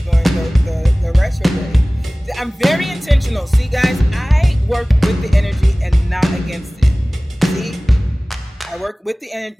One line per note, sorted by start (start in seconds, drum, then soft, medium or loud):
0.13 kick medium
0.13 closed hi-hat soft
0.25 snare loud
0.25 clap medium
0.25 closed hi-hat medium
0.43 snare soft
0.55 kick medium
0.55 closed hi-hat medium
0.85 kick medium
0.85 closed hi-hat medium
1.15 kick medium
1.15 closed hi-hat medium
1.44 snare loud
1.44 clap medium
1.44 closed hi-hat medium
1.74 kick loud
1.74 closed hi-hat medium
2.04 closed hi-hat medium
2.34 closed hi-hat medium
2.64 snare loud
2.64 clap medium
2.64 closed hi-hat medium
2.82 snare soft
2.95 closed hi-hat medium
3.11 kick loud
3.24 closed hi-hat medium
3.53 kick medium
3.53 closed hi-hat medium
3.83 snare loud
3.83 clap medium
3.83 closed hi-hat medium
4.00 kick medium
4.13 closed hi-hat medium
4.31 kick medium
4.43 kick loud
4.43 closed hi-hat medium
4.74 closed hi-hat medium
4.91 kick medium
5.03 snare loud
5.03 clap medium
5.03 closed hi-hat medium
5.33 kick loud
5.33 closed hi-hat medium
5.51 snare soft
5.63 kick medium
5.63 closed hi-hat medium
5.93 kick medium
5.93 closed hi-hat medium
6.22 snare loud
6.22 clap medium
6.22 closed hi-hat medium
6.52 closed hi-hat medium
6.83 kick loud
6.83 closed hi-hat medium
7.13 closed hi-hat medium
7.30 closed hi-hat soft
7.42 snare loud
7.42 clap medium
7.42 closed hi-hat medium
7.73 closed hi-hat medium
7.89 kick medium
7.89 snare soft
8.31 clap medium
8.61 clap medium